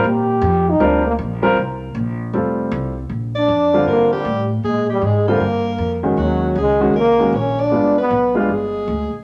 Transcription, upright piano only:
X:1
M:4/4
L:1/8
Q:"Swing" 1/4=156
K:Eblyd
V:1 name="Upright piano"
z4 [G,CFB] z2 [G,CFB] | z4 [G,CFA]3 z | z3 [D,G,CF]3 z2 | z3 [D,G,CF] z3 [E,_A,_D_G]- |
[E,_A,_D_G]2 z [E,A,DG] z [E,A,DG] z2 | [_A,=B,DF] z2 [A,B,DF] z4 |]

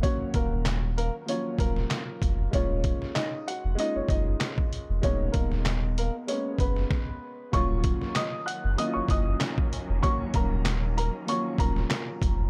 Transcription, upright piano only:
X:1
M:4/4
L:1/16
Q:"Swing 16ths" 1/4=96
K:Ebm
V:1 name="Upright piano"
[Dd]2 [B,B]2 z2 [B,B] z [Dd]2 [B,B]6 | [Dd]4 [Ee]2 [Gg]2 [Ee] [Dd] [Ee]2 z4 | [Dd]2 [B,B]2 z2 [B,B] z [Dd]2 [Cc]6 | [dd']4 [ee']2 [gg']2 [ee'] [dd'] [ee']2 z4 |
[dd']2 [Bb]2 z2 [Bb] z [dd']2 [Bb]6 |]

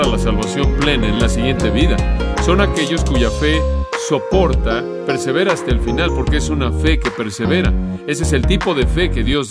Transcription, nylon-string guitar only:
X:1
M:4/4
L:1/16
Q:"Swing 16ths" 1/4=77
K:Db
V:1 name="Nylon-string guitar"
z8 z [A,F] [CA] [DB] [Ec] [Fd]3 | z16 | z16 |]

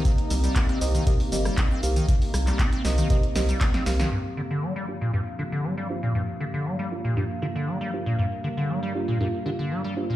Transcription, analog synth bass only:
X:1
M:4/4
L:1/8
Q:1/4=118
K:Gm
V:1 name="Analog synth bass" clef=bass
z C,, z C,, z G,,, z C,, | z C,, z C,, z C,, z C,, | z8 | z8 |
z8 |]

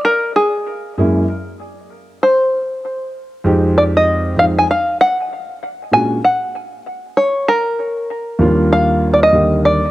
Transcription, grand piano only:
X:1
M:4/4
L:1/8
Q:"Swing 16ths" 1/4=97
K:Eb
V:1 name="Grand piano"
z3 [_G,,A,B,_D_F] z4 | z3 [F,,A,CEG]3 [F,,A,CEA] z | z3 [B,,A,^CD^F] z4 | z3 [E,,F,G,B,DF]3 [E,,D,G,B,G] z |]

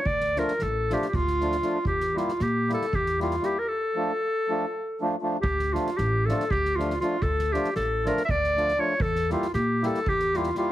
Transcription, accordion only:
X:1
M:7/8
L:1/8
Q:1/4=117
K:Dm
V:1 name="Accordion"
z [F,A,DF] z [F,A,DF] z [F,A,DF] [F,A,DF] | z [G,B,EG] z [G,B,EG] z [G,B,EG] [G,B,EG] | z [F,A,DF] z [F,A,DF] z [F,A,DF] [F,A,DF] | z [F,A,DF] z [F,A,DF] z [F,A,DF] [F,A,DF] |
z [F,A,DF] z [F,A,DF] z [F,A,DF] [F,A,DF] | z [G,B,EG] z [G,B,EG] z [G,B,EG] [G,B,EG] |]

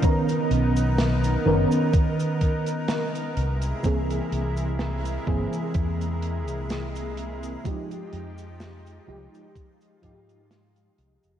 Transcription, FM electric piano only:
X:1
M:4/4
L:1/8
Q:"Swing 16ths" 1/4=63
K:Cphr
V:1 name="FM electric piano"
[E,_CDB]3 [E,CDB] z4 | [=E,B,CA]3 [E,B,CA] z4 | [F,A,EG]3 [F,A,EG] z [F,A,EG]3 |]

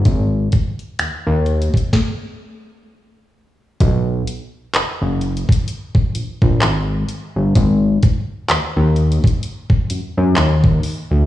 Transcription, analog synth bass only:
X:1
M:4/4
L:1/16
Q:"Swing 16ths" 1/4=64
K:B
V:1 name="Analog synth bass" clef=bass
G,,,2 z2 D,, D,,2 z8 z | B,,,2 z2 F,,, F,,,2 z3 A,,, A,,, G,,,2 z =G,,, | G,,,2 z2 D,, D,,2 z3 F,, F,, D,,2 z =D,, |]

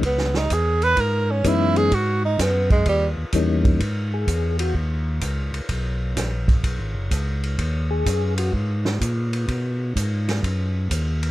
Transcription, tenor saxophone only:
X:1
M:4/4
L:1/8
Q:"Swing" 1/4=127
K:G#m
V:1 name="Tenor saxophone"
B, D G B A C E G | F D B, G, =G, z3 | z8 | z8 |
z8 | z8 |]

